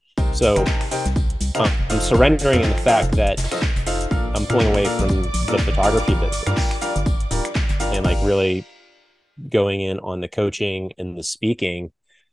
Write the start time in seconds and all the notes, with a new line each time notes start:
0.18 C2 C3 D#4 G4 A#4 C5 G5, kick, tambourine, shaker
0.42 open hi-hat, tambourine, shaker
0.56 G1 C3 D#4 G4 A#4 C5 G5, finger snap, closed hi-hat, shaker
0.66 C3 D#4 G4 A#4 C5 A5, kick, snare, clap, tambourine, shaker
0.81 finger snap, snare, open hi-hat
0.91 C3 D#4 G4 A#4 C5 G5, open hi-hat, tambourine, shaker
1.06 C2, snare, closed hi-hat, shaker
1.16 kick, tambourine, shaker
1.30 closed hi-hat
1.41 C2, open hi-hat, tambourine, shaker
1.55 C3 D#4 G4 A#4 C5 F5, finger snap, closed hi-hat, shaker
1.65 kick, snare, clap, tambourine, shaker
1.79 F1
1.89 F3 D#4 F4 A4 C5 F5, snare, open hi-hat, tambourine, shaker
2.03 snare, closed hi-hat, shaker
2.14 F1 F3 D#4 F4 A4 C5 F5, kick, tambourine, shaker
2.39 open hi-hat, tambourine, shaker
2.53 F2 F3 D#4 F4 A4 C5 F5, finger snap, snare, closed hi-hat, shaker
2.63 F3 D#4 F4 A4 C5 G5, kick, snare, clap, tambourine, shaker
2.78 finger snap, open hi-hat
2.88 F3 D#4 F4 A4 C5 F5, open hi-hat, tambourine, shaker
3.02 F1, closed hi-hat, shaker
3.12 kick, tambourine, shaker
3.27 closed hi-hat
3.37 F1, snare, open hi-hat, tambourine, shaker
3.44 snare, tambourine
3.51 F3 D#4 F4 A4 C5 D#5, finger snap, snare, closed hi-hat, tambourine, shaker
3.56 snare, tambourine
3.62 kick, snare, clap, shaker
3.76 F1, clap, closed hi-hat
3.86 D#4 F4 A4 C5 F5, snare, open hi-hat, tambourine, shaker
4.01 closed hi-hat, shaker
4.11 A#1 A#2 D4 F4 A4 A#4 D5 F5 D6, kick, tambourine, shaker
4.36 open hi-hat, tambourine, shaker
4.50 A#2 D4 F4 A4 A#4 F5, finger snap, closed hi-hat, shaker
4.60 A#2 D4 F4 A4 A#4 G5, kick, snare, clap, tambourine, shaker
4.74 finger snap, snare, open hi-hat
4.85 A#2 D4 F4 A4 A#4 F5, open hi-hat, tambourine, shaker
4.99 A#1, snare, closed hi-hat, shaker
5.09 kick, tambourine, shaker
5.24 closed hi-hat
5.34 A#1, open hi-hat, tambourine, shaker
5.48 A#2 D4 F4 A4 A#4 D5, finger snap, closed hi-hat, shaker
5.58 kick, snare, clap, tambourine, shaker
5.73 G1
5.83 G3 D4 F4 G4 A#4 F5, snare, open hi-hat, tambourine, shaker
5.97 snare, closed hi-hat, shaker
6.08 G1 G3 D4 F4 G4 A#4 F5, kick, tambourine, shaker
6.32 open hi-hat, tambourine, shaker
6.46 G2 G3 D4 F4 G4 A#4 F5, finger snap, snare, closed hi-hat, shaker
6.57 G3 D4 F4 G4 A#4 G5, kick, snare, clap, tambourine, shaker
6.71 finger snap, open hi-hat
6.81 G3 D4 F4 G4 A#4 F5, open hi-hat, tambourine, shaker
6.96 G1, closed hi-hat, shaker
7.06 kick, tambourine, shaker
7.20 closed hi-hat
7.31 D1 G3 D4 F4 G4 A#4 D5, open hi-hat, tambourine, shaker
7.45 finger snap, closed hi-hat, shaker
7.55 kick, snare, clap, tambourine, shaker
7.69 G1, clap, closed hi-hat
7.79 G3 D4 F4 G4 A#4 F5, snare, open hi-hat, tambourine, shaker
7.94 closed hi-hat, shaker
8.04 G1 D4 F4 G4 A#4 F5, kick, crash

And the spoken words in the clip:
so i'm surrendering in the fact that i'm pulling away from the photography business and like really going in on the coaching and the speaking